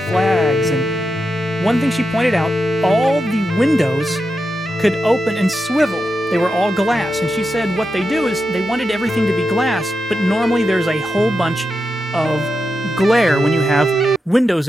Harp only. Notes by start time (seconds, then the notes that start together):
Already playing: G2 D3 G3
0.06 A2
0.63 E3
1.15 A2
1.72 E3
2.30 A2
2.88 E3
3.47 A2
4.09 E3
4.68 A2
5.81 A3 C4 E4
6.91 D2
7.98 A3 D4 F#4
9.06 A2
10.11 A3 C4 E4
11.17 B2
12.23 G3 D4 E4
13.28 C3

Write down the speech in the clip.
flags and one thing she pointed out all the windows could open and swivel. They were all glass and she said what they do is they wanted everything to be glass but normally there's a whole bunch of glare when you have windows